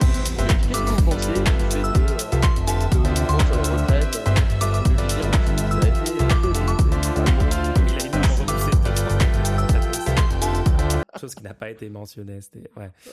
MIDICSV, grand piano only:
0, 0, Header, 1, 2, 480
1, 0, Start_track
1, 0, Key_signature, 0, "major"
1, 0, Tempo, 483871
1, 13, Time_signature, 4, 2, 24, 8
1, 10942, End_track
2, 0, Start_track
2, 0, Title_t, "Grand piano"
2, 0, Program_c, 0, 0
2, 12, Note_on_c, 0, 67, 76
2, 13, Note_on_c, 0, 60, 83
2, 13, Note_on_c, 0, 71, 75
2, 13, Note_on_c, 0, 72, 78
2, 13, Note_on_c, 0, 76, 90
2, 246, Note_off_c, 0, 60, 0
2, 246, Note_off_c, 0, 67, 0
2, 246, Note_off_c, 0, 71, 0
2, 246, Note_off_c, 0, 72, 0
2, 246, Note_off_c, 0, 76, 0
2, 382, Note_on_c, 0, 67, 79
2, 383, Note_on_c, 0, 60, 86
2, 383, Note_on_c, 0, 71, 78
2, 383, Note_on_c, 0, 72, 82
2, 383, Note_on_c, 0, 76, 98
2, 520, Note_off_c, 0, 67, 0
2, 521, Note_off_c, 0, 60, 0
2, 521, Note_off_c, 0, 71, 0
2, 521, Note_off_c, 0, 72, 0
2, 521, Note_off_c, 0, 76, 0
2, 732, Note_on_c, 0, 55, 85
2, 732, Note_on_c, 0, 65, 78
2, 732, Note_on_c, 0, 76, 96
2, 733, Note_on_c, 0, 69, 80
2, 733, Note_on_c, 0, 71, 79
2, 885, Note_off_c, 0, 55, 0
2, 885, Note_off_c, 0, 65, 0
2, 885, Note_off_c, 0, 69, 0
2, 885, Note_off_c, 0, 76, 0
2, 886, Note_off_c, 0, 71, 0
2, 1102, Note_on_c, 0, 55, 97
2, 1102, Note_on_c, 0, 69, 88
2, 1102, Note_on_c, 0, 71, 86
2, 1102, Note_on_c, 0, 74, 108
2, 1103, Note_on_c, 0, 65, 88
2, 1426, Note_off_c, 0, 55, 0
2, 1426, Note_off_c, 0, 74, 0
2, 1427, Note_off_c, 0, 65, 0
2, 1427, Note_off_c, 0, 69, 0
2, 1427, Note_off_c, 0, 71, 0
2, 1452, Note_on_c, 0, 65, 82
2, 1452, Note_on_c, 0, 69, 84
2, 1452, Note_on_c, 0, 71, 85
2, 1453, Note_on_c, 0, 55, 91
2, 1453, Note_on_c, 0, 76, 101
2, 1906, Note_off_c, 0, 55, 0
2, 1906, Note_off_c, 0, 65, 0
2, 1906, Note_off_c, 0, 69, 0
2, 1906, Note_off_c, 0, 71, 0
2, 1907, Note_off_c, 0, 76, 0
2, 1933, Note_on_c, 0, 53, 83
2, 1934, Note_on_c, 0, 65, 78
2, 1934, Note_on_c, 0, 67, 79
2, 1934, Note_on_c, 0, 69, 78
2, 1934, Note_on_c, 0, 76, 96
2, 2166, Note_off_c, 0, 53, 0
2, 2166, Note_off_c, 0, 69, 0
2, 2166, Note_off_c, 0, 76, 0
2, 2167, Note_off_c, 0, 65, 0
2, 2167, Note_off_c, 0, 67, 0
2, 2302, Note_on_c, 0, 65, 82
2, 2303, Note_on_c, 0, 53, 89
2, 2303, Note_on_c, 0, 67, 81
2, 2303, Note_on_c, 0, 69, 81
2, 2303, Note_on_c, 0, 76, 98
2, 2440, Note_off_c, 0, 53, 0
2, 2440, Note_off_c, 0, 65, 0
2, 2441, Note_off_c, 0, 67, 0
2, 2441, Note_off_c, 0, 69, 0
2, 2441, Note_off_c, 0, 76, 0
2, 2653, Note_on_c, 0, 50, 86
2, 2653, Note_on_c, 0, 65, 80
2, 2653, Note_on_c, 0, 67, 81
2, 2653, Note_on_c, 0, 69, 79
2, 2653, Note_on_c, 0, 76, 93
2, 2806, Note_off_c, 0, 50, 0
2, 2806, Note_off_c, 0, 65, 0
2, 2806, Note_off_c, 0, 67, 0
2, 2806, Note_off_c, 0, 69, 0
2, 2806, Note_off_c, 0, 76, 0
2, 3021, Note_on_c, 0, 65, 88
2, 3021, Note_on_c, 0, 76, 107
2, 3022, Note_on_c, 0, 50, 100
2, 3022, Note_on_c, 0, 72, 92
2, 3022, Note_on_c, 0, 74, 91
2, 3346, Note_off_c, 0, 50, 0
2, 3346, Note_off_c, 0, 65, 0
2, 3346, Note_off_c, 0, 74, 0
2, 3346, Note_off_c, 0, 76, 0
2, 3347, Note_off_c, 0, 72, 0
2, 3373, Note_on_c, 0, 50, 93
2, 3373, Note_on_c, 0, 72, 85
2, 3373, Note_on_c, 0, 74, 85
2, 3373, Note_on_c, 0, 76, 99
2, 3374, Note_on_c, 0, 65, 86
2, 3827, Note_off_c, 0, 50, 0
2, 3827, Note_off_c, 0, 65, 0
2, 3827, Note_off_c, 0, 72, 0
2, 3827, Note_off_c, 0, 74, 0
2, 3827, Note_off_c, 0, 76, 0
2, 3852, Note_on_c, 0, 71, 77
2, 3853, Note_on_c, 0, 60, 84
2, 3853, Note_on_c, 0, 67, 78
2, 3853, Note_on_c, 0, 72, 79
2, 3853, Note_on_c, 0, 76, 94
2, 4086, Note_off_c, 0, 60, 0
2, 4086, Note_off_c, 0, 67, 0
2, 4086, Note_off_c, 0, 71, 0
2, 4086, Note_off_c, 0, 72, 0
2, 4086, Note_off_c, 0, 76, 0
2, 4222, Note_on_c, 0, 60, 91
2, 4222, Note_on_c, 0, 67, 83
2, 4222, Note_on_c, 0, 71, 81
2, 4222, Note_on_c, 0, 72, 82
2, 4222, Note_on_c, 0, 76, 96
2, 4360, Note_off_c, 0, 60, 0
2, 4360, Note_off_c, 0, 67, 0
2, 4360, Note_off_c, 0, 71, 0
2, 4360, Note_off_c, 0, 72, 0
2, 4360, Note_off_c, 0, 76, 0
2, 4573, Note_on_c, 0, 55, 88
2, 4573, Note_on_c, 0, 65, 80
2, 4573, Note_on_c, 0, 69, 81
2, 4573, Note_on_c, 0, 71, 81
2, 4573, Note_on_c, 0, 76, 95
2, 4726, Note_off_c, 0, 55, 0
2, 4726, Note_off_c, 0, 65, 0
2, 4726, Note_off_c, 0, 69, 0
2, 4726, Note_off_c, 0, 71, 0
2, 4726, Note_off_c, 0, 76, 0
2, 4942, Note_on_c, 0, 55, 97
2, 4942, Note_on_c, 0, 65, 90
2, 4942, Note_on_c, 0, 69, 90
2, 4942, Note_on_c, 0, 71, 91
2, 4942, Note_on_c, 0, 74, 109
2, 5266, Note_off_c, 0, 55, 0
2, 5266, Note_off_c, 0, 69, 0
2, 5266, Note_off_c, 0, 74, 0
2, 5267, Note_off_c, 0, 65, 0
2, 5267, Note_off_c, 0, 71, 0
2, 5293, Note_on_c, 0, 55, 93
2, 5293, Note_on_c, 0, 65, 84
2, 5293, Note_on_c, 0, 69, 84
2, 5293, Note_on_c, 0, 76, 101
2, 5746, Note_off_c, 0, 55, 0
2, 5746, Note_off_c, 0, 69, 0
2, 5747, Note_off_c, 0, 65, 0
2, 5747, Note_off_c, 0, 76, 0
2, 5773, Note_on_c, 0, 67, 81
2, 5773, Note_on_c, 0, 69, 78
2, 5774, Note_on_c, 0, 53, 88
2, 5774, Note_on_c, 0, 65, 79
2, 5774, Note_on_c, 0, 76, 95
2, 6006, Note_off_c, 0, 53, 0
2, 6006, Note_off_c, 0, 67, 0
2, 6006, Note_off_c, 0, 69, 0
2, 6006, Note_off_c, 0, 76, 0
2, 6007, Note_off_c, 0, 65, 0
2, 6142, Note_on_c, 0, 53, 89
2, 6142, Note_on_c, 0, 69, 83
2, 6143, Note_on_c, 0, 65, 84
2, 6143, Note_on_c, 0, 67, 82
2, 6143, Note_on_c, 0, 76, 99
2, 6280, Note_off_c, 0, 53, 0
2, 6280, Note_off_c, 0, 67, 0
2, 6280, Note_off_c, 0, 69, 0
2, 6281, Note_off_c, 0, 65, 0
2, 6281, Note_off_c, 0, 76, 0
2, 6493, Note_on_c, 0, 50, 89
2, 6493, Note_on_c, 0, 69, 81
2, 6494, Note_on_c, 0, 65, 80
2, 6494, Note_on_c, 0, 67, 80
2, 6494, Note_on_c, 0, 76, 95
2, 6646, Note_off_c, 0, 50, 0
2, 6646, Note_off_c, 0, 65, 0
2, 6646, Note_off_c, 0, 67, 0
2, 6646, Note_off_c, 0, 69, 0
2, 6646, Note_off_c, 0, 76, 0
2, 6862, Note_on_c, 0, 65, 87
2, 6862, Note_on_c, 0, 72, 91
2, 6863, Note_on_c, 0, 50, 97
2, 6863, Note_on_c, 0, 74, 87
2, 6863, Note_on_c, 0, 76, 108
2, 7187, Note_off_c, 0, 50, 0
2, 7187, Note_off_c, 0, 65, 0
2, 7187, Note_off_c, 0, 72, 0
2, 7187, Note_off_c, 0, 74, 0
2, 7187, Note_off_c, 0, 76, 0
2, 7213, Note_on_c, 0, 50, 85
2, 7213, Note_on_c, 0, 65, 78
2, 7213, Note_on_c, 0, 74, 77
2, 7213, Note_on_c, 0, 77, 95
2, 7214, Note_on_c, 0, 72, 78
2, 7323, Note_off_c, 0, 50, 0
2, 7323, Note_off_c, 0, 65, 0
2, 7323, Note_off_c, 0, 72, 0
2, 7323, Note_off_c, 0, 74, 0
2, 7323, Note_off_c, 0, 77, 0
2, 7343, Note_on_c, 0, 72, 75
2, 7344, Note_on_c, 0, 50, 80
2, 7344, Note_on_c, 0, 65, 71
2, 7344, Note_on_c, 0, 74, 73
2, 7344, Note_on_c, 0, 76, 89
2, 7437, Note_off_c, 0, 50, 0
2, 7437, Note_off_c, 0, 65, 0
2, 7437, Note_off_c, 0, 72, 0
2, 7437, Note_off_c, 0, 74, 0
2, 7437, Note_off_c, 0, 76, 0
2, 7453, Note_on_c, 0, 65, 90
2, 7453, Note_on_c, 0, 72, 83
2, 7453, Note_on_c, 0, 74, 83
2, 7454, Note_on_c, 0, 77, 96
2, 7667, Note_off_c, 0, 65, 0
2, 7667, Note_off_c, 0, 72, 0
2, 7667, Note_off_c, 0, 74, 0
2, 7667, Note_off_c, 0, 77, 0
2, 7694, Note_on_c, 0, 60, 85
2, 7694, Note_on_c, 0, 67, 80
2, 7694, Note_on_c, 0, 71, 77
2, 7694, Note_on_c, 0, 72, 78
2, 7694, Note_on_c, 0, 76, 92
2, 7926, Note_off_c, 0, 60, 0
2, 7926, Note_off_c, 0, 67, 0
2, 7926, Note_off_c, 0, 76, 0
2, 7927, Note_off_c, 0, 71, 0
2, 7927, Note_off_c, 0, 72, 0
2, 8062, Note_on_c, 0, 67, 81
2, 8062, Note_on_c, 0, 72, 82
2, 8063, Note_on_c, 0, 60, 88
2, 8063, Note_on_c, 0, 71, 81
2, 8063, Note_on_c, 0, 76, 98
2, 8200, Note_off_c, 0, 67, 0
2, 8200, Note_off_c, 0, 72, 0
2, 8201, Note_off_c, 0, 60, 0
2, 8201, Note_off_c, 0, 71, 0
2, 8201, Note_off_c, 0, 76, 0
2, 8413, Note_on_c, 0, 55, 88
2, 8413, Note_on_c, 0, 65, 78
2, 8413, Note_on_c, 0, 71, 78
2, 8414, Note_on_c, 0, 69, 81
2, 8414, Note_on_c, 0, 76, 99
2, 8566, Note_off_c, 0, 55, 0
2, 8566, Note_off_c, 0, 65, 0
2, 8566, Note_off_c, 0, 69, 0
2, 8566, Note_off_c, 0, 71, 0
2, 8566, Note_off_c, 0, 76, 0
2, 8782, Note_on_c, 0, 55, 101
2, 8782, Note_on_c, 0, 69, 91
2, 8782, Note_on_c, 0, 74, 109
2, 8783, Note_on_c, 0, 65, 91
2, 8783, Note_on_c, 0, 71, 88
2, 9107, Note_off_c, 0, 55, 0
2, 9107, Note_off_c, 0, 65, 0
2, 9107, Note_off_c, 0, 69, 0
2, 9107, Note_off_c, 0, 71, 0
2, 9107, Note_off_c, 0, 74, 0
2, 9133, Note_on_c, 0, 55, 93
2, 9133, Note_on_c, 0, 65, 86
2, 9133, Note_on_c, 0, 69, 84
2, 9133, Note_on_c, 0, 71, 84
2, 9133, Note_on_c, 0, 76, 100
2, 9586, Note_off_c, 0, 71, 0
2, 9586, Note_off_c, 0, 76, 0
2, 9587, Note_off_c, 0, 55, 0
2, 9587, Note_off_c, 0, 65, 0
2, 9587, Note_off_c, 0, 69, 0
2, 9612, Note_on_c, 0, 53, 85
2, 9612, Note_on_c, 0, 65, 78
2, 9612, Note_on_c, 0, 67, 77
2, 9612, Note_on_c, 0, 69, 78
2, 9612, Note_on_c, 0, 76, 94
2, 9846, Note_off_c, 0, 53, 0
2, 9846, Note_off_c, 0, 65, 0
2, 9846, Note_off_c, 0, 67, 0
2, 9846, Note_off_c, 0, 69, 0
2, 9846, Note_off_c, 0, 76, 0
2, 9982, Note_on_c, 0, 53, 90
2, 9982, Note_on_c, 0, 65, 83
2, 9982, Note_on_c, 0, 67, 83
2, 9982, Note_on_c, 0, 69, 81
2, 9982, Note_on_c, 0, 76, 101
2, 10120, Note_off_c, 0, 53, 0
2, 10120, Note_off_c, 0, 65, 0
2, 10120, Note_off_c, 0, 67, 0
2, 10120, Note_off_c, 0, 69, 0
2, 10120, Note_off_c, 0, 76, 0
2, 10331, Note_on_c, 0, 65, 81
2, 10331, Note_on_c, 0, 67, 82
2, 10331, Note_on_c, 0, 69, 81
2, 10332, Note_on_c, 0, 50, 86
2, 10332, Note_on_c, 0, 76, 95
2, 10485, Note_off_c, 0, 50, 0
2, 10485, Note_off_c, 0, 65, 0
2, 10485, Note_off_c, 0, 67, 0
2, 10485, Note_off_c, 0, 69, 0
2, 10485, Note_off_c, 0, 76, 0
2, 10701, Note_on_c, 0, 50, 101
2, 10701, Note_on_c, 0, 65, 92
2, 10701, Note_on_c, 0, 72, 91
2, 10701, Note_on_c, 0, 74, 93
2, 10701, Note_on_c, 0, 76, 106
2, 10942, Note_off_c, 0, 50, 0
2, 10942, Note_off_c, 0, 65, 0
2, 10942, Note_off_c, 0, 72, 0
2, 10942, Note_off_c, 0, 74, 0
2, 10942, Note_off_c, 0, 76, 0
2, 10942, End_track
0, 0, End_of_file